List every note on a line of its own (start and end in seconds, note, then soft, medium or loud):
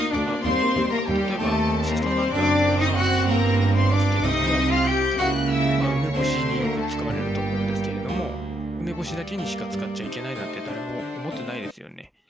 0.00 0.11 D2 medium
0.00 0.14 A#3 medium
0.00 0.41 A#3 medium
0.00 0.14 D#4 medium
0.00 0.42 F4 medium
0.00 0.42 A#4 soft
0.00 0.14 D#5 loud
0.12 0.21 D2 medium
0.12 0.42 D2 medium
0.12 0.22 D2 medium
0.12 0.43 D4 medium
0.12 0.29 D4 medium
0.12 0.45 D5 loud
0.12 0.21 D6 loud
0.30 0.45 A#3 medium
0.44 0.73 D#2 medium
0.44 0.53 D#2 medium
0.44 0.60 G3 medium
0.44 1.35 A#3 medium
0.44 0.91 C4 loud
0.44 1.36 D#4 medium
0.44 1.36 G4 medium
0.44 0.93 C5 loud
0.44 0.91 C6 loud
0.62 0.77 A#3 medium
0.76 0.84 D#2 medium
0.76 1.05 D#2 medium
0.76 0.85 D#2 medium
0.76 0.92 G3 medium
0.92 0.98 A#3 medium
0.92 1.08 A#3 medium
0.92 1.08 A#4 loud
0.92 1.08 A#5 loud
1.08 1.36 D#2 medium
1.08 1.16 D#2 medium
1.08 1.39 G3 loud
1.08 1.23 G3 medium
1.08 1.39 G4 loud
1.08 1.39 G5 loud
1.24 1.40 A#3 medium
1.39 2.30 D#2 medium
1.39 2.30 D#2 loud
1.39 2.30 D#2 medium
1.39 1.86 A3 loud
1.39 2.30 C4 medium
1.39 4.20 C4 medium
1.39 2.31 D#4 medium
1.39 2.31 G4 medium
1.39 1.87 A4 loud
1.39 1.86 A5 loud
1.86 2.03 A#3 medium
1.86 1.93 A#4 medium
1.86 2.03 A#5 loud
2.01 2.33 C4 loud
2.01 2.34 C5 loud
2.01 2.33 C6 loud
2.33 3.27 F#1 medium
2.33 3.27 F#2 medium
2.33 3.25 F#2 medium
2.33 3.25 C4 medium
2.33 2.80 D4 loud
2.33 3.25 D4 medium
2.33 3.26 A4 medium
2.33 2.81 D5 loud
2.33 2.80 D6 loud
2.80 2.87 D#4 loud
2.80 2.97 D#5 loud
2.80 2.88 D#6 loud
2.97 3.28 F#4 loud
2.97 3.29 F#5 loud
2.97 3.28 F#6 loud
3.28 4.24 G1 medium
3.28 4.24 G2 loud
3.28 4.20 G2 medium
3.28 4.20 A#3 medium
3.28 3.78 A#3 loud
3.28 4.20 D4 soft
3.28 4.20 G4 medium
3.28 3.76 A#4 loud
3.28 3.75 A#5 loud
3.77 3.94 C4 medium
3.77 3.92 C5 medium
3.77 3.92 C6 loud
3.92 4.25 D4 medium
3.92 4.24 D5 loud
3.92 4.24 D6 loud
4.23 5.19 C2 medium
4.23 5.19 C3 medium
4.23 5.15 C3 medium
4.23 5.15 A3 medium
4.23 5.17 C4 medium
4.23 5.15 C4 medium
4.23 4.72 D#4 loud
4.23 5.15 A4 medium
4.23 4.71 D#5 loud
4.23 4.71 D#6 loud
4.71 4.88 F4 loud
4.71 4.88 F5 loud
4.71 4.87 F6 loud
4.87 5.18 G4 loud
4.87 4.96 G5 loud
4.87 5.19 G6 loud
5.19 6.13 C#2 medium
5.19 6.11 C#3 medium
5.19 6.13 C#3 loud
5.19 6.15 A#3 medium
5.19 6.11 A#3 medium
5.19 6.11 E4 medium
5.19 5.27 F#4 loud
5.19 6.11 G4 medium
5.19 5.27 F#5 loud
5.19 5.51 F#6 loud
5.50 5.82 E4 medium
5.50 5.82 E5 medium
5.50 5.83 E6 loud
5.82 5.90 C#4 medium
5.82 6.15 C#5 medium
5.82 6.15 C#6 loud
6.14 7.09 D2 medium
6.14 7.09 D3 medium
6.14 7.07 D3 medium
6.14 7.07 A3 medium
6.14 7.12 A3 medium
6.14 6.64 C4 medium
6.14 7.08 D4 soft
6.14 7.08 F#4 medium
6.14 6.63 C5 loud
6.14 6.63 C6 loud
6.62 6.77 A#3 medium
6.62 6.79 A#4 medium
6.62 6.79 A#5 loud
6.78 6.86 A3 medium
6.78 7.11 A4 medium
6.78 7.11 A5 medium
7.11 8.09 G1 medium
7.11 8.05 G2 medium
7.11 8.09 G2 medium
7.11 8.07 G3 medium
7.11 8.86 A#3 medium
7.11 8.07 G4 medium
7.11 8.09 G5 loud
8.09 9.03 D2 medium
8.09 9.05 D2 medium
8.09 8.79 A#3 medium
8.09 8.79 D4 soft
8.09 8.80 G4 medium
8.90 8.97 A3 medium
8.90 9.06 A4 medium
9.06 9.36 G2 soft
9.06 9.15 G2 soft
9.06 9.37 G3 medium
9.06 9.39 G4 soft
9.06 9.39 D5 soft
9.06 9.38 G5 soft
9.38 9.68 G2 soft
9.38 9.47 G2 soft
9.38 10.02 A#3 soft
9.38 9.86 A#3 soft
9.38 9.86 D4 soft
9.38 9.86 G4 soft
9.38 10.04 A#4 soft
9.38 9.71 D5 soft
9.38 9.70 G5 soft
9.71 10.00 G2 soft
9.71 9.80 G2 soft
9.71 10.04 D5 soft
9.71 10.03 G5 soft
10.03 10.33 C3 soft
10.03 10.13 C3 soft
10.03 10.69 D#4 medium
10.03 10.35 C5 soft
10.03 10.67 D#5 medium
10.03 10.35 A5 soft
10.35 10.65 C3 soft
10.35 10.45 C3 soft
10.35 10.82 A3 soft
10.35 10.82 C4 soft
10.35 10.83 D#4 soft
10.35 10.67 C5 soft
10.35 10.68 A5 soft
10.68 10.97 C3 soft
10.68 10.77 C3 soft
10.68 11.33 D4 medium
10.68 10.99 C5 soft
10.68 11.32 D5 medium
10.68 11.00 A5 soft
10.99 11.28 D3 soft
10.99 11.08 D3 soft
10.99 11.31 C5 soft
10.99 11.31 F#5 soft
11.31 11.60 D3 soft
11.31 11.40 D3 soft
11.31 11.71 A3 soft
11.31 11.63 C4 medium
11.31 11.71 C4 soft
11.31 11.63 C5 soft
11.31 11.64 C5 medium
11.31 11.63 F#5 soft
11.63 11.71 D3 soft
11.63 11.70 D#4 medium
11.63 11.71 C5 soft
11.63 11.71 D#5 soft
11.63 11.71 F#5 soft